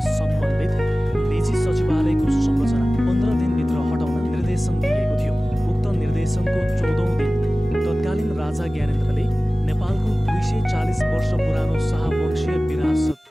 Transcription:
<<
  \new Staff \with { instrumentName = "Electric slide guitar" } { \time 12/8 \key aes \dorian \tempo 4. = 55 ees''8 des''8 bes'8 aes'8 ges'8 ees'8 des'8 bes8 ces'2 | r8 ees''2~ ees''16 des''8 bes'8 aes'8. aes'4.~ | aes'4. r8 aes''8 ges''8 ees''8 des''8 bes'8 aes'8 ges'8 ees'8 | }
  \new Staff \with { instrumentName = "Tonewheel organ" } { \time 12/8 \key aes \dorian <ces' c' g'>8 <aes ges' bes'>1~ <aes ges' bes'>4. | <bes ces' ges'>1. | <bes ces' ges'>1. | }
  \new Staff \with { instrumentName = "Fretless electric bass" } { \clef bass \time 12/8 \key aes \dorian aes,,4. aes,,4. aes,,4. ees,4. | aes,,4. aes,,4. aes,,4. ees,4. | aes,,4. aes,,4. aes,,4. ees,4. | }
>>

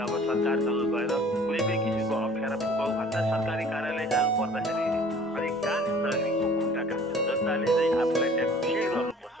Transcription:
<<
  \new Staff \with { instrumentName = "Steel-string acoustic guitar" } { \time 3/4 \key a \major \tempo 4 = 119 gis'2 b'4 | cis''2 e''4 | e''2 fis''4 | e''2 d''4 |
cis''2 cis''4 | b'4 cis''4 b'4 | }
  \new Staff \with { instrumentName = "Nylon-string guitar" } { \time 3/4 \key a \major << { r4 cis'8 e'8 e'4~ | e'4 cis'8 b'8 e'4~ | e'4 cis'8 b'8 e'4~ | e'4 e'8 b'8 gis'4 |
r4 cis'8 b'8 e'4~ | e'4 e'8 b'8 e'16 fis'8. | } \\ { e8 gis2 gis8 | a,8 a2 a8 | a,8 a2 a8 | e8 gis2 gis8 |
e8 gis2 gis8 | e8 b2 b8 | } >> }
>>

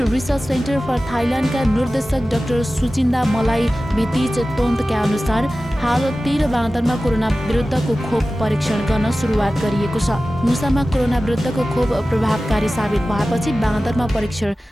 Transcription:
<<
  \new Staff \with { instrumentName = "Tenor saxophone" } { \time 4/4 \key g \dorian \tempo 4 = 132 r4. f'8 e'8 d'4 c'8 | a8 a2 r8 c'8 d'8 | e'4 g'8 e'8 g'4. f'8 | e'8 d'4. bes4 f'16 e'8. |
d'4 r8 c'8 bes8 d'4. | c'8 e'4. f'4. r8 | r4. f'8 e'4. d'8 | c'4 bes4 a4. r8 | }
  \new Staff \with { instrumentName = "Overdriven electric guitar" } { \clef bass \time 4/4 \key g \dorian r1 | r1 | r1 | r1 |
<g, d g>8 <g, d>8 <g, d>8 <g, d g>8 <g, d>8 <g, d>8 <g, d g>8 <f, c f>8 | <f, c f>8 <f, c>8 <f, c>8 <f, c f>8 <f, c>8 <f, c>8 <f, c f>8 <f, c>8 | <c g c'>8 <c g>8 <c g>8 <c g c'>8 <c g>8 <c g>8 <c g c'>8 <bes, f bes>8 | <bes, f bes>8 <bes, f>8 <bes, f>8 <bes, f bes>8 <f, c f>8 <f, c>8 r4 | }
  \new Staff \with { instrumentName = "Picked electric bass" } { \clef bass \time 4/4 \key g \dorian g,,8 c,8 d,8 g,,8 g,,8 g,,8 d,8 f,,8 | f,,8 f,,8 c,8 f,,8 f,,8 f,,8 f,,8 bes,,8 | c,8 f,8 g,,8 c,8 c,8 c,8 g,8 bes,,8 | bes,,8 bes,,8 f,8 bes,,8 bes,,8 bes,,8 bes,,8 fis,,8 |
g,,8 c,8 d,8 g,,8 g,,8 g,,8 g,,8 f,,8 | f,,8 f,,8 c,8 f,,8 f,,8 f,,8 f,,8 f,,8 | c,8 f,8 g,,8 c,8 c,8 c,8 g,8 bes,,8 | bes,,8 bes,,8 f,8 bes,,8 f,,8 a,,8 r4 | }
  \new DrumStaff \with { instrumentName = "Drums" } \drummode { \time 4/4 <hho bd>8 bd8 <hho sn>4 <hho bd>4 <hho sn>8 bd8 | hho8 bd8 <hho sn>4 <hho bd>4 <hho sn>8 bd8 | <hho bd>8 bd8 <hho sn>4 <hho bd>4 <hho sn>8 bd8 | hho8 bd8 <hho sn>4 <hho bd>4 <hho sn>8 bd8 |
<hho bd>8 bd8 <hho sn>4 <hho bd>4 <hho sn>8 bd8 | hho8 bd8 <hho sn>4 <hho bd>4 <hho sn>8 bd8 | <hho bd>8 bd8 <hho sn>4 <hho bd>4 <hho sn>8 bd8 | hho8 bd8 <hho sn>4 <hho bd>4 <cymc bd>4 | }
>>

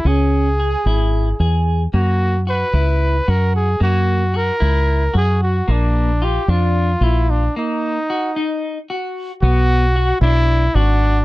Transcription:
<<
  \new Staff \with { instrumentName = "Trumpet" } { \time 7/8 \key ges \mixolydian \tempo 4 = 112 aes'2. r8 | ges'4 ces''4. bes'8 aes'8 | ges'4 bes'4. aes'8 ges'8 | d'4 g'8 f'4 fes'8 d'8 |
ees'2~ ees'8 r4 | fis'4. fes'4 d'4 | }
  \new Staff \with { instrumentName = "Clean electric guitar" } { \time 7/8 \key ges \mixolydian des'4 aes'8 fes'4 aes'4 | bes4 ges'8 fes'4 ges'4 | bes4 ges'8 fes'4 ges'4 | bes4 f'8 d'4 f'4 |
bes4 ges'8 ees'4 ges'4 | b4 fis'8 d'4 fis'4 | }
  \new Staff \with { instrumentName = "Fingered electric bass" } { \clef bass \time 7/8 \key ges \mixolydian des,4. aes,,4 fes,4 | ges,4. des,4 ges,4 | ges,4. des,4 ges,4 | bes,,4. f,4 bes,,4 |
r2. r8 | b,,4. b,,4 aes,,4 | }
>>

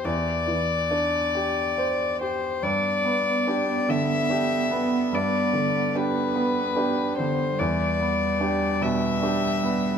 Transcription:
<<
  \new Staff \with { instrumentName = "Violin" } { \time 3/4 \key g \major \tempo 4 = 73 d''2~ d''8 c''8 | d''4. e''4. | d''4 b'4. c''8 | d''4. e''4. | }
  \new Staff \with { instrumentName = "Grand piano" } { \time 3/4 \key g \major <e, g'>8 e8 d'8 g'8 c''8 g'8 | g,8 b8 <d' g'>8 d8 <d' g'>8 b8 | g,8 d8 <d' g'>8 b8 <d' g'>8 d8 | e,8 b8 <d' g'>8 b,8 <d' g'>8 b8 | }
  \new Staff \with { instrumentName = "Cello" } { \time 3/4 \key g \major r2. | b2.~ | b2. | g2. | }
>>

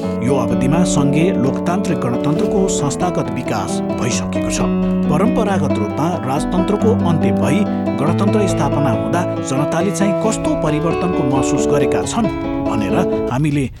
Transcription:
\new Staff \with { instrumentName = "Nylon-string guitar" } { \time 4/4 \key d \major \tempo 4 = 90 << { \tuplet 3/2 { r8 d'4 } r2. | \tuplet 3/2 { r8 e'4 } r4 \tuplet 3/2 { r8 dis'4 } r4 | \tuplet 3/2 { r8 e'4 } r2. | \tuplet 3/2 { r8 e'4 } r2. |
\tuplet 3/2 { r8 fis'4 } r4 \tuplet 3/2 { r8 e'4 } r4 | } \\ { \tuplet 3/2 { fis,4 fis8 d'8 a8 d'8 fis,8 a8 fis8 d'8 a8 d'8 } | \tuplet 3/2 { e,4 b,8 e'8 g8 e'8 fis,4 fis8 dis'8 b8 dis'8 } | \tuplet 3/2 { g,4 g8 e'8 b8 e'8 g,8 b8 g8 e'8 b8 e'8 } | \tuplet 3/2 { a,4 e8 e'8 cis'8 e'8 e8 e'8 e8 e'8 cis'8 e'8 } |
\tuplet 3/2 { d4 d'8 fis'8 a8 fis'8 cis4 cis'8 e'8 a8 e'8 } | } >> }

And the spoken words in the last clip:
यो अवधिमा सङ्घीय लोकतान्त्रिक गणतन्त्रको संस्थागत विकास भइसकेको छ। परम्परागत रूपमा राजतन्त्रको अन्त्य भई गणतन्त्र स्थापना हुँदा जनताले चाहिँ कस्तो परिवर्तनको महसुस गरेका छन् भनेर हामीले